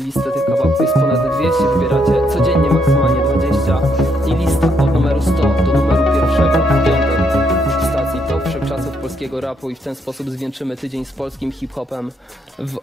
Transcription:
0.16 synth arpeggio sound C#2 C#4, analog synth bass C#2, analog synth pad C#4 E4 B4, soft synth lead C#5
0.32 synth arpeggio sound F#4
0.48 synth arpeggio sound B2
0.64 synth arpeggio sound E2 C#3
0.79 synth arpeggio sound E3 C#5, soft synth lead D#5
0.95 synth arpeggio sound C#3
1.11 synth arpeggio sound B2 G#4
1.27 soft synth lead C#5, synth arpeggio sound C#5
1.43 synth arpeggio sound F#2, soft synth lead B4
1.59 synth arpeggio sound G#2 C#4
1.75 synth arpeggio sound F#2 F#4
1.91 synth arpeggio sound C#3, soft synth lead G#4
2.07 synth arpeggio sound C#2 C#3
2.23 synth arpeggio sound C#5
2.39 synth arpeggio sound B2, soft synth lead C#5
2.55 synth arpeggio sound E2 G#4
2.71 synth arpeggio sound E3 C#5
2.87 synth arpeggio sound C#3
3.03 synth arpeggio sound B2 C#4
3.19 synth arpeggio sound F#4
3.35 synth arpeggio sound F#2
3.51 synth arpeggio sound G#2 C#3
3.67 synth arpeggio sound F#2 C#5
3.83 synth arpeggio sound C#3
3.99 synth arpeggio sound C#2 G#4
4.15 synth arpeggio sound C#5
4.31 synth arpeggio sound B2
4.47 synth arpeggio sound E2 C#4
4.63 synth arpeggio sound E3 F#4
4.79 synth arpeggio sound C#3
4.95 synth arpeggio sound B2 C#3
5.11 synth arpeggio sound C#5
5.27 synth arpeggio sound F#2, soft synth lead C#5, analog synth pad C#5
5.42 synth arpeggio sound G#2 G#4
5.58 synth arpeggio sound F#2 C#5
5.74 synth arpeggio sound C#3
5.90 synth arpeggio sound C#2 C#4, soft synth lead D#5
6.06 synth arpeggio sound F#4
6.22 synth arpeggio sound B2
6.38 synth arpeggio sound E2 C#3
6.54 synth arpeggio sound E3 C#5, soft synth lead E5
6.70 synth arpeggio sound C#3
6.86 synth arpeggio sound B2 G#4
7.02 synth arpeggio sound C#5
7.18 synth arpeggio sound F#2
7.34 synth arpeggio sound G#2 C#4
7.50 synth arpeggio sound F#2 F#4
7.66 synth arpeggio sound C#3
7.82 synth arpeggio sound C#2 C#3
7.98 synth arpeggio sound C#5
8.14 synth arpeggio sound B2
8.30 synth arpeggio sound E2 G#4
8.46 synth arpeggio sound E3 C#5
8.62 synth arpeggio sound C#3
8.78 synth arpeggio sound B2 C#4
8.93 synth arpeggio sound F#4
9.09 synth arpeggio sound F#2
9.25 synth arpeggio sound G#2 C#3
9.41 synth arpeggio sound F#2 C#4
9.57 synth arpeggio sound C#2 C#4
9.73 synth arpeggio sound B2 F#4
9.89 synth arpeggio sound C#4
10.05 synth arpeggio sound B2
10.21 synth arpeggio sound G#2 C#5

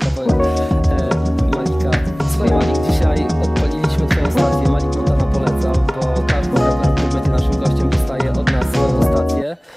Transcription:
0.02 log drum bass C#2, snare, open hi-hat, shaker
0.16 shaker
0.26 log drum bass D#2, analog synth pad D#3 A#3 C#4 F#4, synth keys A#3 C#4 D#4, kick, low conga, shaker
0.31 synth keys F#4 B4
0.40 synth keys C#5, shaker
0.56 shaker
0.70 log drum bass D#2, kick, shaker
0.84 kick, shaker
0.98 high conga, shaker
1.11 log drum bass D#2, cross-stick, shaker
1.25 high conga, shaker
1.38 kick, low conga, shaker
1.52 cross-stick, shaker
1.66 log drum bass D#2, shaker
1.80 high conga, shaker
1.93 kick, clap, low conga, shaker
2.07 high conga, shaker
2.20 log drum bass C#2, cross-stick, open hi-hat, shaker
2.34 shaker
2.44 log drum bass D#2, synth keys A#3 C#4 D#4, analog synth pad D#4, kick, low conga, shaker
2.49 synth keys F#4 G#4
2.62 snare, shaker
2.75 shaker
2.89 log drum bass D#2, kick, shaker
3.02 kick, shaker
3.16 high conga, shaker
3.29 log drum bass D#2, shaker
3.43 high conga, shaker
3.56 kick, snare, low conga, shaker
3.70 shaker
3.83 log drum bass C#2, cross-stick, shaker
3.98 high conga, shaker
4.11 log drum bass D#2, kick, clap, low conga, shaker
4.25 cross-stick, high conga, shaker
4.35 log drum bass C#2, analog synth pad C#3 G#3 B3 F4, synth keys B3 C#4 F4, snare, open hi-hat, shaker
4.40 synth keys G#4 C#5
4.52 log drum bass C#2, shaker
4.65 log drum bass C#2, kick, low conga, shaker
4.80 shaker
4.93 shaker
5.07 log drum bass C#2, kick, shaker
5.20 kick, shaker
5.34 high conga, shaker
5.47 log drum bass C#2, cross-stick, shaker
5.61 high conga, shaker
5.74 kick, low conga, shaker
5.88 cross-stick, shaker
6.02 log drum bass C#2, shaker
6.16 high conga, shaker
6.29 kick, clap, low conga, shaker
6.43 high conga, shaker
6.53 log drum bass B1, synth keys B3 C#4 F4, cross-stick, open hi-hat, shaker
6.59 synth keys G#4 D#5
6.71 shaker
6.83 log drum bass C#2, kick, low conga, shaker
6.98 snare, shaker
7.11 shaker
7.25 log drum bass C#2, kick, shaker
7.38 kick, shaker
7.52 high conga, shaker
7.65 log drum bass C#2, low conga, shaker
7.79 high conga, shaker
7.93 kick, snare, low conga, shaker
8.07 shaker
8.20 log drum bass B1, cross-stick, shaker
8.34 high conga, shaker
8.47 log drum bass C#2, kick, clap, low conga, shaker
8.61 cross-stick, high conga, shaker
8.73 log drum bass B1, synth keys B3 C#4 F4 G#4 C#5, snare, open hi-hat, shaker
8.89 log drum bass B1, shaker
8.99 log drum bass D#2, analog synth pad D#3 A#3 C#4 F#4, synth keys A#3 C#4 D#4, kick, low conga, shaker
9.04 synth keys F#4 C#5
9.16 shaker
9.29 shaker

